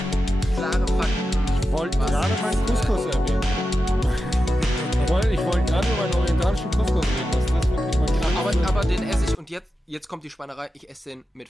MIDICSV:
0, 0, Header, 1, 6, 480
1, 0, Start_track
1, 0, Tempo, 600000
1, 1300, Time_signature, 4, 2, 24, 8
1, 7480, End_track
2, 0, Start_track
2, 0, Title_t, "FM electric piano"
2, 0, Program_c, 0, 5
2, 99, Note_on_c, 0, 54, 77
2, 99, Note_on_c, 0, 61, 71
2, 99, Note_on_c, 0, 66, 72
2, 100, Note_on_c, 0, 69, 84
2, 431, Note_off_c, 0, 54, 0
2, 431, Note_off_c, 0, 61, 0
2, 431, Note_off_c, 0, 66, 0
2, 431, Note_off_c, 0, 69, 0
2, 460, Note_on_c, 0, 54, 95
2, 460, Note_on_c, 0, 61, 86
2, 460, Note_on_c, 0, 66, 86
2, 460, Note_on_c, 0, 71, 109
2, 671, Note_off_c, 0, 54, 0
2, 671, Note_off_c, 0, 61, 0
2, 671, Note_off_c, 0, 66, 0
2, 671, Note_off_c, 0, 71, 0
2, 700, Note_on_c, 0, 54, 82
2, 700, Note_on_c, 0, 66, 76
2, 700, Note_on_c, 0, 69, 88
2, 701, Note_on_c, 0, 61, 75
2, 911, Note_off_c, 0, 54, 0
2, 911, Note_off_c, 0, 61, 0
2, 911, Note_off_c, 0, 66, 0
2, 911, Note_off_c, 0, 69, 0
2, 940, Note_on_c, 0, 54, 90
2, 940, Note_on_c, 0, 61, 77
2, 940, Note_on_c, 0, 66, 76
2, 940, Note_on_c, 0, 69, 94
2, 1271, Note_off_c, 0, 54, 0
2, 1271, Note_off_c, 0, 61, 0
2, 1271, Note_off_c, 0, 66, 0
2, 1271, Note_off_c, 0, 69, 0
2, 1300, Note_on_c, 0, 54, 72
2, 1300, Note_on_c, 0, 61, 70
2, 1300, Note_on_c, 0, 66, 70
2, 1300, Note_on_c, 0, 69, 85
2, 1368, Note_off_c, 0, 54, 0
2, 1368, Note_off_c, 0, 61, 0
2, 1368, Note_off_c, 0, 66, 0
2, 1368, Note_off_c, 0, 69, 0
2, 1660, Note_on_c, 0, 54, 86
2, 1660, Note_on_c, 0, 61, 83
2, 1660, Note_on_c, 0, 66, 80
2, 1660, Note_on_c, 0, 69, 98
2, 1991, Note_off_c, 0, 54, 0
2, 1991, Note_off_c, 0, 61, 0
2, 1991, Note_off_c, 0, 66, 0
2, 1991, Note_off_c, 0, 69, 0
2, 2020, Note_on_c, 0, 54, 76
2, 2020, Note_on_c, 0, 61, 74
2, 2020, Note_on_c, 0, 66, 72
2, 2020, Note_on_c, 0, 69, 85
2, 2351, Note_off_c, 0, 54, 0
2, 2351, Note_off_c, 0, 61, 0
2, 2351, Note_off_c, 0, 66, 0
2, 2351, Note_off_c, 0, 69, 0
2, 2380, Note_on_c, 0, 54, 95
2, 2380, Note_on_c, 0, 61, 88
2, 2380, Note_on_c, 0, 66, 85
2, 2380, Note_on_c, 0, 71, 101
2, 2591, Note_off_c, 0, 54, 0
2, 2591, Note_off_c, 0, 61, 0
2, 2591, Note_off_c, 0, 66, 0
2, 2591, Note_off_c, 0, 71, 0
2, 2620, Note_on_c, 0, 54, 84
2, 2620, Note_on_c, 0, 61, 79
2, 2620, Note_on_c, 0, 66, 76
2, 2620, Note_on_c, 0, 69, 89
2, 2831, Note_off_c, 0, 54, 0
2, 2831, Note_off_c, 0, 61, 0
2, 2831, Note_off_c, 0, 66, 0
2, 2831, Note_off_c, 0, 69, 0
2, 2860, Note_on_c, 0, 54, 86
2, 2860, Note_on_c, 0, 61, 79
2, 2860, Note_on_c, 0, 66, 78
2, 2860, Note_on_c, 0, 69, 96
2, 3191, Note_off_c, 0, 54, 0
2, 3191, Note_off_c, 0, 61, 0
2, 3191, Note_off_c, 0, 66, 0
2, 3191, Note_off_c, 0, 69, 0
2, 3220, Note_on_c, 0, 47, 77
2, 3220, Note_on_c, 0, 63, 71
2, 3220, Note_on_c, 0, 66, 71
2, 3220, Note_on_c, 0, 71, 82
2, 3288, Note_off_c, 0, 47, 0
2, 3288, Note_off_c, 0, 63, 0
2, 3288, Note_off_c, 0, 66, 0
2, 3288, Note_off_c, 0, 71, 0
2, 3580, Note_on_c, 0, 47, 90
2, 3580, Note_on_c, 0, 63, 80
2, 3580, Note_on_c, 0, 66, 79
2, 3580, Note_on_c, 0, 71, 97
2, 3911, Note_off_c, 0, 47, 0
2, 3911, Note_off_c, 0, 63, 0
2, 3911, Note_off_c, 0, 66, 0
2, 3911, Note_off_c, 0, 71, 0
2, 3940, Note_on_c, 0, 47, 77
2, 3940, Note_on_c, 0, 63, 69
2, 3940, Note_on_c, 0, 66, 71
2, 3940, Note_on_c, 0, 71, 86
2, 4271, Note_off_c, 0, 47, 0
2, 4271, Note_off_c, 0, 63, 0
2, 4271, Note_off_c, 0, 66, 0
2, 4271, Note_off_c, 0, 71, 0
2, 4300, Note_on_c, 0, 47, 97
2, 4300, Note_on_c, 0, 63, 86
2, 4300, Note_on_c, 0, 66, 87
2, 4300, Note_on_c, 0, 73, 109
2, 4511, Note_off_c, 0, 47, 0
2, 4511, Note_off_c, 0, 63, 0
2, 4511, Note_off_c, 0, 66, 0
2, 4511, Note_off_c, 0, 73, 0
2, 4540, Note_on_c, 0, 47, 84
2, 4540, Note_on_c, 0, 63, 75
2, 4540, Note_on_c, 0, 66, 78
2, 4540, Note_on_c, 0, 71, 90
2, 4751, Note_off_c, 0, 47, 0
2, 4751, Note_off_c, 0, 63, 0
2, 4751, Note_off_c, 0, 66, 0
2, 4751, Note_off_c, 0, 71, 0
2, 4780, Note_on_c, 0, 47, 86
2, 4780, Note_on_c, 0, 63, 78
2, 4780, Note_on_c, 0, 66, 78
2, 4780, Note_on_c, 0, 71, 94
2, 5111, Note_off_c, 0, 47, 0
2, 5111, Note_off_c, 0, 63, 0
2, 5111, Note_off_c, 0, 66, 0
2, 5111, Note_off_c, 0, 71, 0
2, 5140, Note_on_c, 0, 47, 74
2, 5140, Note_on_c, 0, 63, 71
2, 5140, Note_on_c, 0, 66, 72
2, 5140, Note_on_c, 0, 71, 88
2, 5208, Note_off_c, 0, 47, 0
2, 5208, Note_off_c, 0, 63, 0
2, 5208, Note_off_c, 0, 66, 0
2, 5208, Note_off_c, 0, 71, 0
2, 5500, Note_on_c, 0, 47, 82
2, 5500, Note_on_c, 0, 63, 77
2, 5500, Note_on_c, 0, 66, 80
2, 5500, Note_on_c, 0, 71, 95
2, 5831, Note_off_c, 0, 47, 0
2, 5831, Note_off_c, 0, 63, 0
2, 5831, Note_off_c, 0, 66, 0
2, 5831, Note_off_c, 0, 71, 0
2, 5860, Note_on_c, 0, 47, 76
2, 5860, Note_on_c, 0, 63, 71
2, 5860, Note_on_c, 0, 66, 70
2, 5860, Note_on_c, 0, 71, 87
2, 6191, Note_off_c, 0, 47, 0
2, 6191, Note_off_c, 0, 63, 0
2, 6191, Note_off_c, 0, 66, 0
2, 6191, Note_off_c, 0, 71, 0
2, 6220, Note_on_c, 0, 47, 98
2, 6220, Note_on_c, 0, 63, 89
2, 6220, Note_on_c, 0, 66, 85
2, 6220, Note_on_c, 0, 73, 107
2, 6431, Note_off_c, 0, 47, 0
2, 6431, Note_off_c, 0, 63, 0
2, 6431, Note_off_c, 0, 66, 0
2, 6431, Note_off_c, 0, 73, 0
2, 6460, Note_on_c, 0, 47, 85
2, 6460, Note_on_c, 0, 63, 76
2, 6460, Note_on_c, 0, 66, 76
2, 6460, Note_on_c, 0, 71, 94
2, 6671, Note_off_c, 0, 47, 0
2, 6671, Note_off_c, 0, 63, 0
2, 6671, Note_off_c, 0, 66, 0
2, 6671, Note_off_c, 0, 71, 0
2, 6701, Note_on_c, 0, 47, 86
2, 6701, Note_on_c, 0, 63, 80
2, 6701, Note_on_c, 0, 66, 78
2, 6701, Note_on_c, 0, 71, 94
2, 7031, Note_off_c, 0, 47, 0
2, 7031, Note_off_c, 0, 63, 0
2, 7031, Note_off_c, 0, 66, 0
2, 7031, Note_off_c, 0, 71, 0
2, 7060, Note_on_c, 0, 45, 75
2, 7060, Note_on_c, 0, 61, 70
2, 7060, Note_on_c, 0, 64, 70
2, 7060, Note_on_c, 0, 69, 87
2, 7128, Note_off_c, 0, 45, 0
2, 7128, Note_off_c, 0, 61, 0
2, 7128, Note_off_c, 0, 64, 0
2, 7128, Note_off_c, 0, 69, 0
2, 7420, Note_on_c, 0, 45, 86
2, 7420, Note_on_c, 0, 61, 81
2, 7420, Note_on_c, 0, 64, 77
2, 7420, Note_on_c, 0, 69, 98
2, 7480, Note_off_c, 0, 45, 0
2, 7480, Note_off_c, 0, 61, 0
2, 7480, Note_off_c, 0, 64, 0
2, 7480, Note_off_c, 0, 69, 0
2, 7480, End_track
3, 0, Start_track
3, 0, Title_t, "Synth arpeggio sound"
3, 0, Program_c, 1, 84
3, 7060, Note_on_c, 1, 52, 81
3, 7162, Note_off_c, 1, 52, 0
3, 7180, Note_on_c, 1, 57, 98
3, 7294, Note_off_c, 1, 57, 0
3, 7300, Note_on_c, 1, 61, 74
3, 7414, Note_off_c, 1, 61, 0
3, 7421, Note_on_c, 1, 64, 75
3, 7480, Note_off_c, 1, 64, 0
3, 7480, End_track
4, 0, Start_track
4, 0, Title_t, "Analog synth pad"
4, 0, Program_c, 2, 89
4, 0, Note_on_c, 2, 49, 76
4, 0, Note_on_c, 2, 54, 72
4, 0, Note_on_c, 2, 57, 77
4, 0, Note_on_c, 2, 66, 92
4, 3188, Note_off_c, 2, 49, 0
4, 3188, Note_off_c, 2, 57, 0
4, 3220, Note_on_c, 2, 59, 78
4, 3221, Note_on_c, 2, 51, 85
4, 5121, Note_off_c, 2, 59, 0
4, 5140, Note_on_c, 2, 57, 73
4, 7028, Note_off_c, 2, 51, 0
4, 7028, Note_off_c, 2, 54, 0
4, 7028, Note_off_c, 2, 66, 0
4, 7060, Note_on_c, 2, 49, 82
4, 7060, Note_on_c, 2, 52, 76
4, 7060, Note_on_c, 2, 64, 88
4, 7480, Note_off_c, 2, 49, 0
4, 7480, Note_off_c, 2, 52, 0
4, 7480, Note_off_c, 2, 57, 0
4, 7480, Note_off_c, 2, 64, 0
4, 7480, End_track
5, 0, Start_track
5, 0, Title_t, "Analog synth bass"
5, 0, Program_c, 3, 38
5, 99, Note_on_c, 3, 30, 89
5, 187, Note_off_c, 3, 30, 0
5, 219, Note_on_c, 3, 30, 76
5, 307, Note_off_c, 3, 30, 0
5, 340, Note_on_c, 3, 30, 103
5, 428, Note_off_c, 3, 30, 0
5, 580, Note_on_c, 3, 30, 91
5, 668, Note_off_c, 3, 30, 0
5, 699, Note_on_c, 3, 30, 77
5, 787, Note_off_c, 3, 30, 0
5, 819, Note_on_c, 3, 30, 101
5, 907, Note_off_c, 3, 30, 0
5, 1059, Note_on_c, 3, 30, 88
5, 1147, Note_off_c, 3, 30, 0
5, 1179, Note_on_c, 3, 30, 78
5, 1267, Note_off_c, 3, 30, 0
5, 1300, Note_on_c, 3, 30, 100
5, 1388, Note_off_c, 3, 30, 0
5, 1539, Note_on_c, 3, 30, 89
5, 1627, Note_off_c, 3, 30, 0
5, 1660, Note_on_c, 3, 30, 81
5, 1748, Note_off_c, 3, 30, 0
5, 1780, Note_on_c, 3, 42, 97
5, 1868, Note_off_c, 3, 42, 0
5, 2020, Note_on_c, 3, 30, 91
5, 2108, Note_off_c, 3, 30, 0
5, 2140, Note_on_c, 3, 30, 81
5, 2228, Note_off_c, 3, 30, 0
5, 2260, Note_on_c, 3, 30, 98
5, 2348, Note_off_c, 3, 30, 0
5, 2501, Note_on_c, 3, 30, 86
5, 2588, Note_off_c, 3, 30, 0
5, 2621, Note_on_c, 3, 30, 78
5, 2708, Note_off_c, 3, 30, 0
5, 2740, Note_on_c, 3, 30, 104
5, 2828, Note_off_c, 3, 30, 0
5, 2980, Note_on_c, 3, 30, 84
5, 3068, Note_off_c, 3, 30, 0
5, 3101, Note_on_c, 3, 30, 80
5, 3188, Note_off_c, 3, 30, 0
5, 3220, Note_on_c, 3, 35, 95
5, 3308, Note_off_c, 3, 35, 0
5, 3461, Note_on_c, 3, 35, 90
5, 3548, Note_off_c, 3, 35, 0
5, 3580, Note_on_c, 3, 35, 80
5, 3668, Note_off_c, 3, 35, 0
5, 3700, Note_on_c, 3, 30, 97
5, 3788, Note_off_c, 3, 30, 0
5, 3940, Note_on_c, 3, 35, 95
5, 4028, Note_off_c, 3, 35, 0
5, 4060, Note_on_c, 3, 35, 77
5, 4148, Note_off_c, 3, 35, 0
5, 4180, Note_on_c, 3, 35, 99
5, 4268, Note_off_c, 3, 35, 0
5, 4419, Note_on_c, 3, 35, 91
5, 4507, Note_off_c, 3, 35, 0
5, 4540, Note_on_c, 3, 35, 78
5, 4628, Note_off_c, 3, 35, 0
5, 4659, Note_on_c, 3, 35, 102
5, 4747, Note_off_c, 3, 35, 0
5, 4899, Note_on_c, 3, 35, 91
5, 4987, Note_off_c, 3, 35, 0
5, 5020, Note_on_c, 3, 35, 80
5, 5108, Note_off_c, 3, 35, 0
5, 5140, Note_on_c, 3, 35, 100
5, 5228, Note_off_c, 3, 35, 0
5, 5380, Note_on_c, 3, 35, 91
5, 5468, Note_off_c, 3, 35, 0
5, 5500, Note_on_c, 3, 35, 78
5, 5588, Note_off_c, 3, 35, 0
5, 5620, Note_on_c, 3, 30, 95
5, 5708, Note_off_c, 3, 30, 0
5, 5860, Note_on_c, 3, 35, 88
5, 5948, Note_off_c, 3, 35, 0
5, 5980, Note_on_c, 3, 35, 84
5, 6068, Note_off_c, 3, 35, 0
5, 6100, Note_on_c, 3, 35, 103
5, 6188, Note_off_c, 3, 35, 0
5, 6340, Note_on_c, 3, 35, 93
5, 6428, Note_off_c, 3, 35, 0
5, 6460, Note_on_c, 3, 30, 79
5, 6548, Note_off_c, 3, 30, 0
5, 6580, Note_on_c, 3, 30, 101
5, 6668, Note_off_c, 3, 30, 0
5, 6820, Note_on_c, 3, 35, 84
5, 6908, Note_off_c, 3, 35, 0
5, 6940, Note_on_c, 3, 30, 77
5, 7028, Note_off_c, 3, 30, 0
5, 7060, Note_on_c, 3, 33, 99
5, 7148, Note_off_c, 3, 33, 0
5, 7300, Note_on_c, 3, 33, 94
5, 7388, Note_off_c, 3, 33, 0
5, 7420, Note_on_c, 3, 33, 81
5, 7480, Note_off_c, 3, 33, 0
5, 7480, End_track
6, 0, Start_track
6, 0, Title_t, "Drums"
6, 100, Note_on_c, 9, 42, 76
6, 180, Note_off_c, 9, 42, 0
6, 221, Note_on_c, 9, 42, 52
6, 301, Note_off_c, 9, 42, 0
6, 340, Note_on_c, 9, 36, 112
6, 340, Note_on_c, 9, 42, 79
6, 420, Note_off_c, 9, 36, 0
6, 420, Note_off_c, 9, 42, 0
6, 580, Note_on_c, 9, 42, 77
6, 660, Note_off_c, 9, 42, 0
6, 700, Note_on_c, 9, 42, 55
6, 780, Note_off_c, 9, 42, 0
6, 819, Note_on_c, 9, 38, 115
6, 819, Note_on_c, 9, 42, 81
6, 899, Note_off_c, 9, 38, 0
6, 899, Note_off_c, 9, 42, 0
6, 1060, Note_on_c, 9, 42, 78
6, 1140, Note_off_c, 9, 42, 0
6, 1180, Note_on_c, 9, 42, 51
6, 1260, Note_off_c, 9, 42, 0
6, 1300, Note_on_c, 9, 36, 119
6, 1300, Note_on_c, 9, 42, 77
6, 1380, Note_off_c, 9, 36, 0
6, 1380, Note_off_c, 9, 42, 0
6, 1420, Note_on_c, 9, 42, 37
6, 1500, Note_off_c, 9, 42, 0
6, 1540, Note_on_c, 9, 42, 76
6, 1620, Note_off_c, 9, 42, 0
6, 1660, Note_on_c, 9, 42, 51
6, 1740, Note_off_c, 9, 42, 0
6, 1780, Note_on_c, 9, 38, 118
6, 1780, Note_on_c, 9, 42, 78
6, 1860, Note_off_c, 9, 38, 0
6, 1860, Note_off_c, 9, 42, 0
6, 1900, Note_on_c, 9, 42, 38
6, 1980, Note_off_c, 9, 42, 0
6, 2020, Note_on_c, 9, 42, 73
6, 2100, Note_off_c, 9, 42, 0
6, 2140, Note_on_c, 9, 42, 54
6, 2220, Note_off_c, 9, 42, 0
6, 2260, Note_on_c, 9, 36, 116
6, 2260, Note_on_c, 9, 42, 80
6, 2340, Note_off_c, 9, 36, 0
6, 2340, Note_off_c, 9, 42, 0
6, 2499, Note_on_c, 9, 42, 78
6, 2579, Note_off_c, 9, 42, 0
6, 2620, Note_on_c, 9, 42, 54
6, 2700, Note_off_c, 9, 42, 0
6, 2739, Note_on_c, 9, 38, 117
6, 2739, Note_on_c, 9, 42, 80
6, 2819, Note_off_c, 9, 38, 0
6, 2819, Note_off_c, 9, 42, 0
6, 2980, Note_on_c, 9, 42, 77
6, 3060, Note_off_c, 9, 42, 0
6, 3099, Note_on_c, 9, 42, 51
6, 3179, Note_off_c, 9, 42, 0
6, 3220, Note_on_c, 9, 36, 120
6, 3220, Note_on_c, 9, 42, 77
6, 3300, Note_off_c, 9, 36, 0
6, 3300, Note_off_c, 9, 42, 0
6, 3340, Note_on_c, 9, 42, 36
6, 3420, Note_off_c, 9, 42, 0
6, 3460, Note_on_c, 9, 42, 74
6, 3540, Note_off_c, 9, 42, 0
6, 3580, Note_on_c, 9, 42, 50
6, 3660, Note_off_c, 9, 42, 0
6, 3700, Note_on_c, 9, 38, 117
6, 3700, Note_on_c, 9, 42, 77
6, 3780, Note_off_c, 9, 38, 0
6, 3780, Note_off_c, 9, 42, 0
6, 3821, Note_on_c, 9, 42, 38
6, 3901, Note_off_c, 9, 42, 0
6, 3940, Note_on_c, 9, 42, 73
6, 4020, Note_off_c, 9, 42, 0
6, 4060, Note_on_c, 9, 42, 51
6, 4140, Note_off_c, 9, 42, 0
6, 4180, Note_on_c, 9, 36, 122
6, 4180, Note_on_c, 9, 42, 74
6, 4260, Note_off_c, 9, 36, 0
6, 4260, Note_off_c, 9, 42, 0
6, 4420, Note_on_c, 9, 42, 79
6, 4500, Note_off_c, 9, 42, 0
6, 4540, Note_on_c, 9, 42, 53
6, 4620, Note_off_c, 9, 42, 0
6, 4660, Note_on_c, 9, 38, 124
6, 4660, Note_on_c, 9, 42, 82
6, 4740, Note_off_c, 9, 38, 0
6, 4740, Note_off_c, 9, 42, 0
6, 4900, Note_on_c, 9, 42, 80
6, 4980, Note_off_c, 9, 42, 0
6, 5020, Note_on_c, 9, 42, 52
6, 5100, Note_off_c, 9, 42, 0
6, 5139, Note_on_c, 9, 42, 78
6, 5140, Note_on_c, 9, 36, 114
6, 5219, Note_off_c, 9, 42, 0
6, 5220, Note_off_c, 9, 36, 0
6, 5260, Note_on_c, 9, 42, 34
6, 5340, Note_off_c, 9, 42, 0
6, 5380, Note_on_c, 9, 42, 67
6, 5460, Note_off_c, 9, 42, 0
6, 5501, Note_on_c, 9, 42, 48
6, 5581, Note_off_c, 9, 42, 0
6, 5621, Note_on_c, 9, 38, 119
6, 5621, Note_on_c, 9, 42, 77
6, 5701, Note_off_c, 9, 38, 0
6, 5701, Note_off_c, 9, 42, 0
6, 5740, Note_on_c, 9, 42, 35
6, 5820, Note_off_c, 9, 42, 0
6, 5860, Note_on_c, 9, 42, 68
6, 5940, Note_off_c, 9, 42, 0
6, 5981, Note_on_c, 9, 42, 50
6, 6061, Note_off_c, 9, 42, 0
6, 6100, Note_on_c, 9, 36, 117
6, 6100, Note_on_c, 9, 42, 73
6, 6180, Note_off_c, 9, 36, 0
6, 6180, Note_off_c, 9, 42, 0
6, 6340, Note_on_c, 9, 42, 76
6, 6420, Note_off_c, 9, 42, 0
6, 6461, Note_on_c, 9, 42, 52
6, 6541, Note_off_c, 9, 42, 0
6, 6581, Note_on_c, 9, 38, 115
6, 6581, Note_on_c, 9, 42, 76
6, 6661, Note_off_c, 9, 38, 0
6, 6661, Note_off_c, 9, 42, 0
6, 6821, Note_on_c, 9, 42, 73
6, 6901, Note_off_c, 9, 42, 0
6, 6941, Note_on_c, 9, 42, 50
6, 7021, Note_off_c, 9, 42, 0
6, 7060, Note_on_c, 9, 36, 116
6, 7061, Note_on_c, 9, 42, 76
6, 7140, Note_off_c, 9, 36, 0
6, 7141, Note_off_c, 9, 42, 0
6, 7180, Note_on_c, 9, 42, 33
6, 7260, Note_off_c, 9, 42, 0
6, 7300, Note_on_c, 9, 42, 67
6, 7380, Note_off_c, 9, 42, 0
6, 7420, Note_on_c, 9, 42, 46
6, 7480, Note_off_c, 9, 42, 0
6, 7480, End_track
0, 0, End_of_file